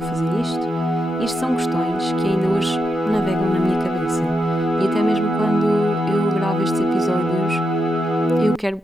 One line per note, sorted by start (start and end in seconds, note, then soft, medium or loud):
0.00 8.40 E3 medium
0.00 8.55 E3 medium
0.00 8.41 B3 medium
0.00 8.55 B3 medium
0.00 8.32 E4 medium
0.00 8.55 E4 medium
0.00 8.55 G#4 medium
0.00 8.55 F#5 medium
0.00 8.32 E6 medium
8.29 8.55 B3 medium
8.29 8.55 B4 medium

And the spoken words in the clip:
a fazer isto. Isto são questões que ainda hoje navegam na minha cabeça. E até mesmo quando eu gravo estes episódios, eu quero